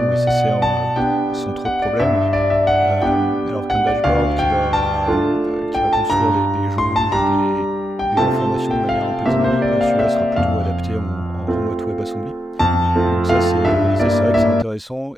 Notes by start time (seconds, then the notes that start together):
Already playing: B2 D5
0.27 F#5
0.62 A5
0.96 B3 D4 G4 G5
1.65 F#5
1.82 D5
2.00 G2 E5
2.33 D5
2.50 E5
2.67 F#5
3.02 B3 D4 G4 G5
3.70 F#5
3.87 D5
4.04 D2 F5
4.39 G5
4.73 A5
5.08 A3 D4 F4
5.75 G5
5.93 A5
6.10 G2 A#5
6.78 C6
6.96 A5
7.12 G3 D4 G4 A#5
7.99 G5
8.17 C3 A3 C4 F4 A5
8.71 G5
8.89 F5
9.26 C3 A#3 C4 G4 E5
9.44 C5
9.62 D5
9.81 F5
9.99 E5
10.36 F2 F5
11.48 A3 C4 F4
12.59 F2 A5
12.95 A3 C4 F4
13.29 A3 C4 F4 F5
13.65 G2 E5
14.00 A#3 E4 D5
14.34 A#3 E4 E5